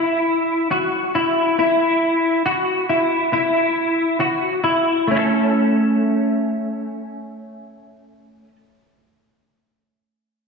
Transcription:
clean electric guitar
Already playing: E4
0.71 F#4
1.15 E4
1.59 E4
2.46 F#4
2.89 E4
3.33 E4
4.20 F#4
4.64 E4
5.07 A3 C#4
5.15 E4 A4

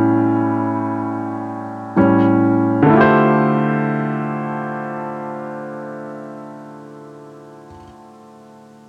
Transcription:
grand piano
Already playing: A2 G3 C#4 G4 E5
1.96 A2 G3 C#4
2.82 D3 A3
2.90 E4 F4
2.97 G4 C5

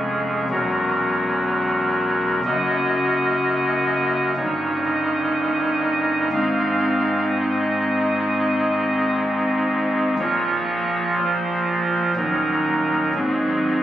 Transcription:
pipe organ
Already playing: F1 F2 G#3 C#4 G#4
0.50 E1 E2 F#3 C#4 F#4 A#4
1.45 A#4
2.44 F#1 F#2 A#3 C#4 F#4 D#5
4.36 G1 G2 A#3 C#4 D#4 C#5
4.85 D#5
6.32 G#1 G#2 G#3 C4 D#4 F5
7.27 D#5
10.19 A#1 A#2 F3 A#3 F4 C#5
11.18 C5
12.16 D#1 D#2 F#3 C#4 D#4 A#4
13.15 G#1 G#2 F#3 C4 D#4 G#4

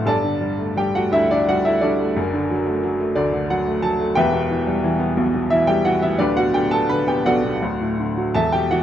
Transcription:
upright piano
0.05 G1 G2 A4 D5 A5
0.24 D3
0.41 G3
0.59 A3
0.76 G3 G4 G5
0.94 A3 F#4 F#5
1.11 D2 D3 E4 E5
1.30 D3 D4 D5
1.48 G3 F#4 F#5
1.65 A3 E4 E5
1.81 G3 D4 F#4 A4 D5
2.00 A3
2.16 F#1 F#2
2.33 D3
2.50 F#3
2.66 A3
2.83 F#3
3.00 A3
3.15 D2 D3 D5
3.33 D3
3.50 F#3 F#5
3.66 A3
3.82 F#3 A5
3.99 A3
4.15 E1 E2 G4 B4 E5 G5
4.33 B2
4.50 E3
4.67 G3
4.84 E3
5.00 B3
5.17 B1 B2
5.34 B2
5.50 E3 E4 E5
5.67 G3 G4 G5
5.85 E3 F#4 F#5
6.02 B3 E4 E5
6.19 D1 D2 D4 G4 B4 D5
6.36 B2 F#4 F#5
6.53 D3 G4 G5
6.71 B3 A4 A5
6.89 D3 B4 B5
7.07 B3 G4 G5
7.25 B1 B2 F#4 A4 D5 F#5
7.44 B2
7.62 D1 D2
7.81 A2
7.99 D3
8.17 F#3
8.34 E1 E2 A4 E5 A5
8.52 B2 G4 G5
8.70 E3 F#4 F#5

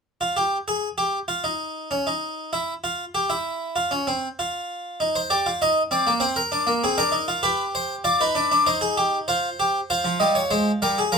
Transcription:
harpsichord
0.21 F4
0.37 G4
0.68 G#4
0.98 G4
1.28 F4
1.44 D#4
1.91 C#4
2.07 D#4
2.53 E4
2.84 F4
3.15 G4
3.30 E4
3.76 F4
3.91 C#4
4.07 C4
4.39 F4
5.00 D#4
5.16 C5
5.30 G4 D5
5.46 F4
5.62 D#4 D#5
5.91 C4 D5
6.07 A#3
6.20 C4 C5
6.36 A#4
6.52 D4
6.67 A#3
6.84 C4 G#4
6.98 D4 A#4
7.12 D#4
7.28 F4
7.43 G4 B4
7.75 C5
8.04 F4 D5
8.21 D#4 B4
8.35 D4
8.51 D4
8.66 D#4 C5
8.81 G#4
8.97 G4
9.28 F4 C5
9.60 G4
9.90 F4 C5
10.04 F3
10.20 G3 D#5
10.35 C#5
10.50 G#3 C5
10.82 G3 A#4
10.98 G#4
11.12 F3 A#4

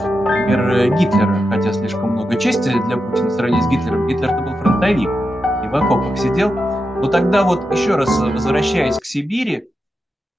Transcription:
grand piano
Already playing: C2 G2 G4 D#5 G5 A5
0.04 G4
0.26 D#5 A5 D#6 G6
0.32 A6 C7
0.48 G2
0.70 G4
0.91 D#5 A5
1.12 G2 B5
1.53 A4
1.93 D5
2.33 A4
2.54 B3
2.74 B5
3.13 B3 A4
3.52 E2 B5
3.90 G4
4.28 F#5
4.66 B1 D6
5.04 A4
5.44 F#5
5.81 C2 B5
6.19 G4
6.57 E5
6.95 G4
7.14 B3
7.33 B5
7.70 B3 G4
8.07 D2 C6
8.45 G4
8.82 E5

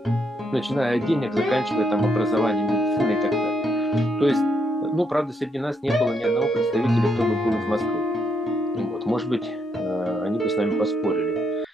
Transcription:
steel-string acoustic guitar
Already playing: C#4
0.05 A#2 G#4
0.39 G#3
0.71 C4
1.01 F3 G#3
1.37 G#4
1.71 D#4
1.99 A#2 F4
2.37 G#4
2.68 D#4
2.97 F3 F4
3.32 G#4
3.64 D#4
3.92 A#2
3.97 D#4
4.30 C#4
5.88 A#2 D#5
6.07 C#5
6.24 A#4
6.41 C#5
6.56 A#4
6.73 G#4
6.83 A#2
6.88 F4
7.04 G#4
7.15 G#2
7.21 F4
7.47 F#2
7.52 F4
7.79 F2 D#4
8.14 D#4
8.46 D#4
8.77 C4 D#4
9.09 D#4
9.42 D#5
9.74 F2 D#5
10.06 D#4
10.40 A4
10.71 C4 D#4
11.04 A4
11.36 D#5

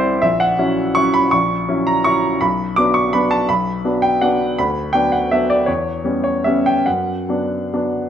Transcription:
grand piano
Already playing: C2 G3 C4 E4 C5 D5 E5
0.22 A#1 E5
0.40 F#5
0.59 F#3 C#4 E4
0.95 F#3 C#4 E4 C#6
1.14 B5
1.31 A#1 C#6
1.69 F#3 C#4 E4
1.87 A#5
2.04 F#3 C#4 E4 C#6
2.41 B1 B5
2.76 F#3 B3 D4 D6
2.94 C#6
3.13 F#3 B3 D4 B5
3.31 A5
3.49 B1 B5
3.85 F#3 B3 D4
4.02 G5
4.21 F#3 B3 D4 F#5
4.59 D2 B5
4.93 F#3 B3 D4 G5
5.12 F#5
5.31 F#3 B3 D4 E5
5.50 D5
5.66 E2 C#5
6.04 G3 B3 C#4
6.24 C#5
6.44 G3 B3 C#4 E5
6.66 G5
6.86 F#2 F#5
7.29 F#3 B3 D4
7.74 F#3 B3 D4

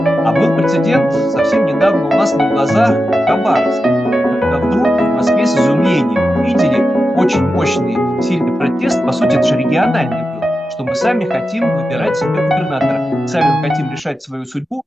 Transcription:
grand piano
0.00 E3 C#4 E4
0.06 D5
0.18 E3 C#4 E4
0.35 E3 C#4 E4 C#5
0.55 E3 C#4 E4
0.64 B4
0.76 E3 C#4 E4
0.94 C#3 C#5
1.13 A3 C#4 E4
1.33 A3 C#4 E4
1.39 D5
1.52 A3 C#4 E4 C#5
1.73 A3 C#4 E4
1.81 D5
1.92 A3 C#4 E4
2.11 A3 C#4 E4 E5
2.31 A3 C#4 E4
2.40 F#5
2.50 A3 C#4 E4
2.69 A2 C#5
2.88 A3 C#4 F#4
3.08 A3 C#4 F#4
3.13 E5
3.27 A3 C#4 F#4 F#5
3.47 A3 C#4 F#4
3.56 E5
3.65 A3 C#4 F#4
3.84 B2 D#5
4.05 A3 B3 F#4
4.12 C#5
4.24 A3 B3 F#4
4.42 E2 B4
4.62 G#3 B3 E4
4.81 G#3 B3 E4 D#5
4.98 G#3 B3 E4 E5
5.18 G#3 B3 E4
5.27 D#5
5.38 G#3 B3 E4
5.57 G#3 B3 E4 C#5
5.77 G#3 B3 E4
5.85 B4
5.97 G#3 B3 E4
6.16 F2 C#5
6.35 G#3 B3 C#4
6.54 G#3 B3 C#4
6.59 D#5
6.73 G#3 B3 C#4 C#5
6.94 G#3 B3 C#4
7.15 G#3 B3 C#4 B4
7.33 F#2 A4
7.53 F#3 A3 C#4
7.63 G#4
7.75 F#3 A3 C#4
7.95 B2 G#4
8.18 F#3 B3 E4
8.40 F#3 B3 E4
8.60 F#3 B3 E4 F#4
8.83 F#3 B3 E4
8.91 E5
9.03 F#3 B3 E4
9.22 B2 D#5
9.30 C#5
9.36 D#5
9.42 F#3 B3 D#4
9.64 F#3 B3 D#4
9.83 E3 F#5
10.12 E5
10.42 D#5
10.87 C#5
11.01 F#3 B4
11.31 E5
11.62 E3 C#5
12.07 B4
12.21 D#3 A4
12.37 C#5
12.51 F#5
12.81 C#3 E5
13.12 B2
13.41 D#3 G#5
13.70 F#5

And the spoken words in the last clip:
а был прецедент совсем недавно у нас на глазах в Хабаровске, когда вдруг в Москве с изумлением увидели очень мощный, сильный протест, по сути, это же региональный был, что мы сами хотим выбирать себе губернатора, сами мы хотим решать свою судьбу